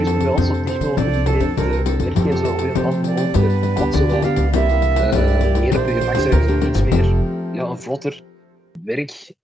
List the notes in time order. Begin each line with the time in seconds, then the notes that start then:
Already playing: F2 F3 C4 D4 A4
0.07 pandeiro
0.20 pandeiro
0.38 F2 C3 C4 D4 A4 C5, pandeiro
0.54 pandeiro
0.66 C5, pandeiro
0.80 F3, pandeiro
0.97 C2 F3 C4 D4 A4 D5, pandeiro
1.13 pandeiro
1.26 A4, pandeiro
1.40 F2 C4 D4 A4, pandeiro
1.57 C2 C3 C4 D4 A4 A#4, pandeiro
1.73 pandeiro
1.86 C4 D4 A4, pandeiro
2.00 F2, pandeiro
2.15 F2 F3 A3 C4 G4 A4, pandeiro
2.31 A3 C4 G4, pandeiro
2.45 pandeiro
2.59 pandeiro
2.75 C3 F3 A3 C4 G4 C5, pandeiro
2.91 pandeiro
3.04 D5, pandeiro
3.17 pandeiro
3.34 G2 G3 B3 D4 G4 B4, pandeiro
3.50 pandeiro
3.63 pandeiro
3.77 D2 B3 D4 G4, pandeiro
3.93 D2 D3 D5, pandeiro
4.09 B3 D4 G4, pandeiro
4.22 B3 D4 G4 F5, pandeiro
4.36 C#2, pandeiro
4.53 C2 C3 A#3 E4 G4 E5, pandeiro
4.69 A#3 E4 G4, pandeiro
4.82 pandeiro
4.96 pandeiro
5.12 C2 G2 A#3 E4 G4 D5, pandeiro
5.28 pandeiro
5.41 A#3 E4 G4, pandeiro
5.55 pandeiro
5.72 A#1 A#2 A3 D4 G4 C5, pandeiro
5.88 pandeiro
6.01 pandeiro
6.15 D2 A3 D4 G4, pandeiro
6.32 D2 A#2 A#4, pandeiro
6.48 A3 D4 G4, pandeiro
6.61 A3 D4 G4, pandeiro
6.75 G1, pandeiro
6.92 F1 F3 A3 C4 G4 A4, pandeiro